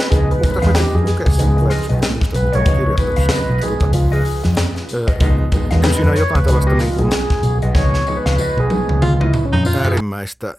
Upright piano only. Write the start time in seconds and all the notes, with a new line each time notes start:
0.12 F3 G#3 B3 D#4
0.44 F3 G#3 B3 D#4
0.62 F3 G#3 B3 D#4
1.39 F3 G#3 B3 D#4
2.66 F3 G#3 B3 D#4
2.98 F3 G#3 B3 D#4
3.62 F3 G#3 B3 D#4
5.21 F3 G#3 B3 D#4
5.53 F3 G#3 B3 D#4
5.71 D#3 G#3 B3 D#4
5.78 F3
6.48 E3 G#3 B3 D#4
6.54 F3
7.75 F3 G#3 B3 D#4
8.07 F3 G#3 B3 D#4
8.70 F3 G#3 B3 D#4